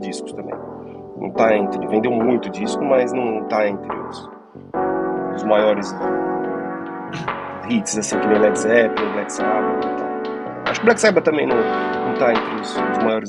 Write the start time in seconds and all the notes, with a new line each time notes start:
Already playing: G3 A3 B3 D4 F#4
0.10 closed hi-hat
0.32 E1
0.52 clap, closed hi-hat
0.95 closed hi-hat
1.16 B1
1.35 E1 G3 A3 B3 D4 F#4, closed hi-hat
1.59 clap
1.79 E1, closed hi-hat
2.21 clap, closed hi-hat
2.62 G3 A3 B3 D4 F#4, closed hi-hat
3.05 closed hi-hat
3.48 closed hi-hat
3.70 E1
3.90 clap, closed hi-hat
4.32 closed hi-hat
4.55 F#1
4.74 F#1 E3 F#3 A#3 C#4 F#4, closed hi-hat
5.17 F#1, closed hi-hat
5.59 clap, closed hi-hat
6.00 E3 F#3 A#3 C#4 F#4, closed hi-hat
6.44 closed hi-hat
6.86 closed hi-hat
7.08 F#1
7.28 clap, closed hi-hat
7.71 closed hi-hat
7.93 C#2
8.11 B1 D3 A3 B3 C#4 F#4, closed hi-hat
8.35 clap
8.55 B1, closed hi-hat
8.98 clap, closed hi-hat
9.38 D3 A3 B3 C#4 F#4, closed hi-hat
9.82 closed hi-hat
10.25 closed hi-hat
10.46 B1
10.67 clap, closed hi-hat
10.88 F#1
11.09 B1, closed hi-hat
11.30 B1
11.49 E1 D3 G3 A3 B3 F#4, kick, closed hi-hat, crash
11.74 closed hi-hat
11.93 E1, closed hi-hat
12.16 closed hi-hat
12.36 clap, closed hi-hat
12.58 closed hi-hat
12.75 D3 G3 A3 B3 F#4, closed hi-hat
13.00 closed hi-hat